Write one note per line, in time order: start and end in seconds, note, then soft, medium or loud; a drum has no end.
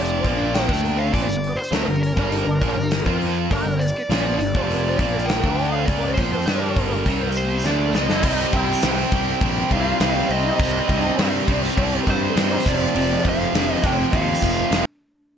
0.00 0.21 F1 loud
0.00 0.23 F2 medium
0.00 0.23 C3 loud
0.00 0.23 F3 loud
0.00 0.56 D5 medium
0.24 0.66 A#1 loud
0.24 0.67 A#2 medium
0.24 0.68 F3 loud
0.24 0.68 A#3 loud
0.24 kick loud
0.24 open hi-hat soft
0.54 1.00 G5 loud
0.54 snare loud
0.54 open hi-hat medium
0.68 1.10 D2 medium
0.68 1.12 D3 medium
0.68 1.12 A3 medium
0.68 1.12 D4 medium
0.68 kick loud
0.85 open hi-hat soft
0.99 1.13 F5 medium
1.13 1.27 A#1 medium
1.13 1.27 A#2 medium
1.13 1.27 F3 loud
1.13 1.59 D5 loud
1.13 kick medium
1.13 open hi-hat medium
1.27 1.55 G1 medium
1.27 1.52 G2 medium
1.27 1.52 D3 medium
1.44 open hi-hat medium
1.56 1.73 C5 medium
1.72 1.86 D2 loud
1.72 1.86 D3 medium
1.72 1.86 A3 loud
1.72 2.02 A#4 medium
1.72 snare loud
1.72 open hi-hat medium
1.86 2.14 G1 medium
1.86 2.10 G2 medium
1.86 2.11 D3 medium
2.03 3.17 A#4 medium
2.03 open hi-hat medium
2.16 2.44 G1 medium
2.16 2.45 G2 medium
2.16 2.45 D3 medium
2.16 2.46 G3 loud
2.16 kick medium
2.32 open hi-hat medium
2.46 2.60 G1 medium
2.46 2.61 G2 medium
2.46 2.61 D3 medium
2.61 2.75 A#1 medium
2.61 2.75 A#2 loud
2.61 2.75 F3 medium
2.61 kick loud
2.61 open hi-hat medium
2.76 3.03 G1 medium
2.76 3.00 G2 medium
2.76 3.00 D3 medium
2.91 snare loud
2.91 open hi-hat medium
3.06 3.47 F2 medium
3.06 3.49 F3 medium
3.06 3.50 C4 loud
3.06 3.50 F4 medium
3.06 kick loud
3.22 open hi-hat medium
3.50 3.64 G1 medium
3.50 3.64 G2 medium
3.50 3.64 D3 medium
3.50 3.81 A#4 medium
3.50 kick loud
3.50 open hi-hat medium
3.64 3.92 G1 medium
3.64 3.89 G2 medium
3.64 3.89 D3 medium
3.79 4.37 D5 medium
3.79 open hi-hat medium
4.09 4.37 A#1 loud
4.09 4.38 A#2 medium
4.09 4.38 F3 loud
4.09 4.39 A#3 medium
4.09 snare loud
4.09 open hi-hat medium
4.39 4.53 G1 medium
4.39 4.54 G2 medium
4.39 4.54 D3 medium
4.39 5.30 D5 medium
4.39 open hi-hat medium
4.54 4.96 F1 medium
4.54 4.98 F2 medium
4.54 4.98 C3 loud
4.54 4.98 F3 loud
4.54 kick loud
4.71 open hi-hat medium
4.99 5.40 A#1 medium
4.99 5.42 A#2 medium
4.99 5.42 F3 medium
4.99 5.42 A#3 medium
4.99 kick loud
4.99 open hi-hat soft
5.26 5.68 G5 loud
5.26 open hi-hat medium
5.30 snare loud
5.44 5.84 D2 medium
5.44 5.87 D3 medium
5.44 5.87 A3 medium
5.44 5.87 D4 medium
5.44 kick loud
5.59 open hi-hat soft
5.72 5.87 F5 medium
5.86 6.15 C#2 medium
5.86 6.17 C#3 medium
5.86 6.17 G#3 medium
5.86 6.17 C#4 loud
5.86 6.14 D5 loud
5.86 kick loud
5.86 open hi-hat medium
6.14 6.31 A#1 medium
6.14 6.31 A#2 medium
6.14 6.31 F3 medium
6.14 6.46 C5 medium
6.14 kick loud
6.14 open hi-hat medium
6.32 6.45 F2 medium
6.32 6.46 F3 loud
6.32 6.46 C4 medium
6.46 6.74 G2 loud
6.46 6.75 G3 medium
6.46 6.76 D4 medium
6.46 6.76 G4 loud
6.46 7.90 A#4 medium
6.46 snare loud
6.46 open hi-hat medium
6.76 7.04 G1 medium
6.76 7.05 G2 medium
6.76 7.05 D3 medium
6.76 7.05 G3 loud
6.76 kick loud
6.76 open hi-hat medium
7.06 7.61 C2 medium
7.06 7.64 C3 loud
7.06 7.65 G3 medium
7.06 7.65 C4 loud
7.06 kick medium
7.06 open hi-hat medium
7.36 7.65 C5 medium
7.36 open hi-hat medium
7.64 7.92 D2 medium
7.64 7.94 D3 medium
7.64 7.94 A3 medium
7.64 7.94 D4 medium
7.64 7.95 D5 medium
7.64 snare medium
7.94 8.08 C#2 medium
7.94 8.08 C#3 medium
7.94 8.09 G#3 loud
7.94 8.56 D#5 medium
7.94 snare medium
8.09 8.22 G1 medium
8.09 8.23 G2 loud
8.09 8.23 D3 loud
8.09 snare medium
8.23 8.44 C2 loud
8.23 8.54 C3 medium
8.23 8.55 G3 medium
8.23 8.55 C4 loud
8.23 kick loud
8.23 crash loud
8.23 crash medium
8.53 8.74 C2 medium
8.53 8.83 C3 medium
8.53 8.83 G3 medium
8.53 8.84 C4 medium
8.53 9.11 G5 loud
8.53 kick loud
8.53 crash medium
8.82 9.04 C2 loud
8.82 9.11 C3 medium
8.82 9.12 G3 loud
8.82 9.13 C4 loud
8.82 snare loud
8.82 crash medium
9.12 9.32 C2 loud
9.12 9.41 C3 medium
9.12 9.42 G3 medium
9.12 9.43 C4 medium
9.12 9.72 G5 loud
9.12 kick loud
9.12 crash medium
9.41 9.62 A#1 loud
9.41 9.70 C3 loud
9.41 9.70 G3 loud
9.41 9.72 C4 loud
9.41 kick loud
9.41 crash medium
9.71 9.91 C2 loud
9.71 9.99 C3 medium
9.71 10.00 G3 medium
9.71 10.01 C4 medium
9.71 10.33 F5 medium
9.71 kick medium
9.71 crash medium
10.00 10.21 C2 loud
10.00 10.28 C3 medium
10.00 10.29 G3 medium
10.00 10.30 C4 loud
10.00 snare loud
10.00 crash medium
10.29 10.50 C2 medium
10.29 10.58 C3 loud
10.29 10.59 G3 medium
10.29 10.60 C4 medium
10.29 11.15 D#5 medium
10.29 crash medium
10.59 10.80 C2 loud
10.59 10.87 C3 loud
10.59 10.87 G3 medium
10.59 10.88 C4 loud
10.59 kick loud
10.59 crash medium
10.88 11.09 C2 medium
10.88 11.16 C3 medium
10.88 11.17 G3 medium
10.88 11.18 C4 medium
10.88 kick medium
10.88 crash medium
11.18 11.39 G2 loud
11.18 11.46 C3 medium
11.18 11.46 G3 medium
11.18 11.48 C4 medium
11.18 snare loud
11.18 crash medium
11.47 11.68 C2 medium
11.47 11.75 C3 medium
11.47 11.76 G3 medium
11.47 11.77 C4 loud
11.47 kick loud
11.47 crash medium
11.76 11.98 C2 loud
11.76 12.04 C3 loud
11.76 12.05 G3 loud
11.76 12.06 C4 loud
11.76 kick loud
11.76 crash medium
12.06 12.27 G2 loud
12.06 12.34 C3 medium
12.06 12.35 G3 medium
12.06 12.36 C4 medium
12.06 kick medium
12.06 crash medium
12.10 12.69 C5 medium
12.35 12.56 G2 medium
12.35 12.63 C3 medium
12.35 12.64 G3 medium
12.35 14.86 C4 medium
12.35 snare loud
12.35 crash medium
12.65 12.86 F1 medium
12.65 12.94 F2 loud
12.65 12.94 C3 loud
12.65 12.95 F3 loud
12.65 13.27 D5 medium
12.65 kick loud
12.65 crash medium
12.94 13.15 F1 loud
12.94 13.23 F2 loud
12.94 13.23 C3 loud
12.94 13.24 F3 medium
12.94 crash medium
13.23 13.45 F1 medium
13.23 13.52 F2 medium
13.23 13.52 C3 medium
13.23 13.53 F3 loud
13.23 kick loud
13.23 crash medium
13.29 13.74 F5 loud
13.52 13.74 F1 medium
13.52 13.82 F2 medium
13.52 13.82 C3 medium
13.52 13.83 F3 medium
13.52 snare loud
13.52 crash medium
13.74 13.87 D#5 loud
13.82 14.04 F1 loud
13.82 14.11 F2 medium
13.82 14.11 C3 medium
13.82 14.12 F3 medium
13.82 14.15 G5 loud
13.82 kick loud
13.82 snare soft
13.82 crash medium
14.12 14.33 D#2 medium
14.12 14.40 F2 loud
14.12 14.40 C3 loud
14.12 14.41 F3 loud
14.12 kick loud
14.12 crash medium
14.16 14.73 F5 loud
14.41 14.62 F1 medium
14.41 14.70 F2 medium
14.41 14.70 C3 medium
14.41 14.71 F3 loud
14.41 kick medium
14.41 crash medium
14.71 14.86 F1 medium
14.71 14.86 F2 medium
14.71 14.86 C3 medium
14.71 14.86 F3 medium
14.71 14.86 F5 medium
14.71 snare loud
14.71 crash medium